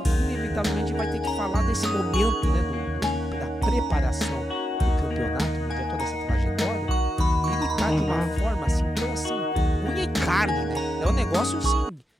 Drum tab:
CC |x-------|--------|--------|--------|
RD |x-x-x-x-|x-x-x-x-|x-x-x-x-|x-x-x-x-|
TB |--x---x-|--x---x-|--x---x-|--x---x-|
SD |--o---o-|--o---o-|--o---o-|--o---o-|
BD |o----o-o|o---oo--|o----o-o|o---oo--|

CC |--------|
RD |x-x-x-x-|
TB |--x---x-|
SD |--o---o-|
BD |o----o-o|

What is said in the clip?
inevitavelmente vai ter que falar desse momento né, do, do, da preparação pro campeonato mundial, toda essa trajetória. E ele tá de uma Uhum. forma assim, tão assim, unha e carne, né? É um negócio assim,